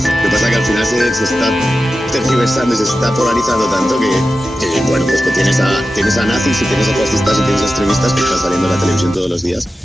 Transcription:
Already playing: grand piano C2 C3 A3 C4 E4 C5 E5, string section A4 C5 E5 C6
0.03 twelve-string acoustic guitar E3 A3 E4 A4, french horn E3, upright piano E4, glockenspiel A6
0.20 shaker
0.33 upright bass C2, twelve-string acoustic guitar C3 E3 A3 E4 A4, grand piano A3 C4 E4 C5 E5, shaker
0.50 shaker
0.65 twelve-string acoustic guitar E3 A3 E4, upright piano E4, shaker
0.70 twelve-string acoustic guitar A4
0.82 twelve-string acoustic guitar A3 E4 A4, shaker
0.97 upright bass E2, french horn E3, grand piano A3 C4 E4 C5 E5, glockenspiel G6, shaker
1.14 twelve-string acoustic guitar A3 E4 A4, shaker
1.29 twelve-string acoustic guitar E3 A3 E4 A4, upright piano C4, shaker
1.60 upright bass C2, twelve-string acoustic guitar C3 E3 A3 E4 A4, grand piano A3 C4 E4 C5 E5, shaker
1.76 twelve-string acoustic guitar A3 E4 A4, shaker
1.92 upright piano E4, shaker
2.07 upright bass E2, twelve-string acoustic guitar E4 A4, shaker
2.11 twelve-string acoustic guitar A3
2.22 upright bass C2, grand piano C2 C3 A3 C4 E4 C5 E5, twelve-string acoustic guitar C3 E3 A3 E4 A4, french horn C3, upright piano C4, string section D5, shaker
2.29 glockenspiel E6
2.40 shaker
2.54 twelve-string acoustic guitar E3 A3 E4 A4, upright piano E4, shaker
2.71 shaker
2.85 upright bass C2, twelve-string acoustic guitar C3 E3 A3 E4 A4, grand piano A3 C4 E4 C5 E5, shaker
2.89 french horn A2, glockenspiel D6
3.02 shaker
3.16 twelve-string acoustic guitar E3 A3 E4 A4, upright piano E4, shaker
3.20 french horn A2, glockenspiel C6
3.33 twelve-string acoustic guitar A3 E4 A4, shaker
3.48 upright bass E2, grand piano A3 C4 E4 C5 E5, shaker
3.64 twelve-string acoustic guitar A3 E4 A4
3.80 twelve-string acoustic guitar E3 A3 E4 A4, upright piano C4, shaker
4.10 upright bass C2, twelve-string acoustic guitar C3 E3 A3 E4 A4, grand piano A3 C4 E4 C5 E5, shaker
4.28 twelve-string acoustic guitar A3 E4 A4, shaker
4.43 upright piano E4, shaker
4.58 upright bass E2, twelve-string acoustic guitar A3 E4 A4, shaker
4.73 upright bass C2, grand piano C2 C3 G3 C4 E4 C5 E5, twelve-string acoustic guitar C3 G3 C4 E4 G4, upright piano E4, string section G4 C5 E5 C6, shaker
4.90 shaker
5.06 french horn E3, twelve-string acoustic guitar G3 C4 E4 G4, upright piano G4, glockenspiel A6, shaker
5.22 shaker
5.36 upright bass C2, twelve-string acoustic guitar C3 G3 C4, grand piano G3 C4 E4 C5 E5, shaker
5.40 twelve-string acoustic guitar E4 G4
5.54 shaker
5.70 twelve-string acoustic guitar G3 C4 E4 G4, upright piano G4, shaker
5.85 twelve-string acoustic guitar C4 E4 G4, shaker
5.99 upright bass G2, french horn E3, grand piano G3 C4 E4 C5 D5, glockenspiel G6, shaker
6.15 twelve-string acoustic guitar C4 E4 G4
6.31 twelve-string acoustic guitar G3 C4 E4 G4, upright piano E4, shaker
6.62 upright bass C2, twelve-string acoustic guitar C3 G3 C4 E4 G4, grand piano G3 C4 E4 C5 E5, shaker
6.78 twelve-string acoustic guitar C4 E4 G4, shaker
6.95 upright piano G4, shaker
7.09 upright bass G2, twelve-string acoustic guitar E4 G4, shaker
7.14 twelve-string acoustic guitar C4
7.25 upright bass C2, grand piano C2 C3 G3 C4 E4 C5 E5, twelve-string acoustic guitar C3 G3 C4 E4 G4, french horn C3, upright piano E4, glockenspiel E6, shaker
7.57 twelve-string acoustic guitar G3 C4 E4 G4, upright piano G4, shaker
7.86 upright bass C2, french horn G2, twelve-string acoustic guitar C3 G3 C4 E4 G4, grand piano G3 C4 E4 C5 E5, glockenspiel D6, shaker
8.06 shaker
8.20 french horn C3, twelve-string acoustic guitar G3 C4 E4 G4, upright piano G4, glockenspiel E6, shaker
8.36 twelve-string acoustic guitar C4 E4 G4, shaker
8.50 upright bass G2, grand piano G3 C4 E4 C5 E5, shaker
8.67 twelve-string acoustic guitar C4 E4 G4, shaker
8.82 twelve-string acoustic guitar G3 C4 E4 G4, upright piano E4, shaker
8.99 shaker

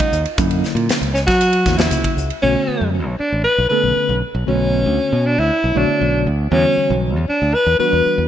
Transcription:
Already playing: tine electric piano G#3 C#4 D#4, alto saxophone D#4
0.00 kick, ride
0.12 fingered electric bass D#2, hi-hat pedal
0.26 ride
0.38 fingered electric bass F#2, tine electric piano D3 F#3 A#3 C#4 E4, kick, hi-hat pedal, ride
0.51 ride
0.64 snare, hi-hat pedal
0.75 fingered electric bass A#2, ride
0.89 muted fingered electric bass stroke, snare, hi-hat pedal, ride
1.01 fingered electric bass C#2, ride
1.14 alto saxophone C#4, snare, hi-hat pedal
1.27 fingered electric bass F#3, alto saxophone F#4, kick, snare, ride
1.41 hi-hat pedal, ride
1.53 ride
1.66 fingered electric bass E2, tine electric piano D3 F#3 A#3 C#4 E4, kick, snare, hi-hat pedal
1.77 alto saxophone E4, snare, ride
1.90 fingered electric bass C#2, hi-hat pedal, ride
2.04 kick, ride
2.17 fingered electric bass C#2, hi-hat pedal
2.30 ride
2.42 fingered electric bass B1, tine electric piano D3 A3 B3 C#4 F#4, alto saxophone C#4
2.68 muted fingered electric bass stroke
2.81 fingered electric bass F#2
3.06 fingered electric bass B1
3.19 alto saxophone D4, muted fingered electric bass stroke
3.32 fingered electric bass A1
3.44 alto saxophone B4
3.58 fingered electric bass B1
3.69 tine electric piano D3 A3 B3 C#4 A4, alto saxophone B4
3.84 fingered electric bass B1
3.96 muted fingered electric bass stroke
4.09 fingered electric bass B1
4.35 fingered electric bass B1
4.46 fingered electric bass B1, tine electric piano D3 A3 B3 C#4 F#4, alto saxophone C#4
4.86 fingered electric bass D2
5.13 fingered electric bass B2
5.26 alto saxophone D4
5.38 fingered electric bass D2, alto saxophone E4
5.64 fingered electric bass B1
5.75 fingered electric bass B1, tine electric piano D3 A3 B3 F#4 C#5, alto saxophone D4
6.01 fingered electric bass B1
6.27 fingered electric bass D2
6.51 fingered electric bass E2, tine electric piano D3 E3 G3 B3 F#4, alto saxophone C#4
6.77 muted fingered electric bass stroke
6.90 fingered electric bass B1
7.16 fingered electric bass E2
7.29 alto saxophone D4, muted fingered electric bass stroke
7.42 fingered electric bass D2
7.54 alto saxophone B4
7.66 fingered electric bass E2
7.78 tine electric piano E3 G3 B3 D4 F#4, alto saxophone B4, muted fingered electric bass stroke
7.93 fingered electric bass E2
8.06 muted fingered electric bass stroke
8.18 fingered electric bass E2

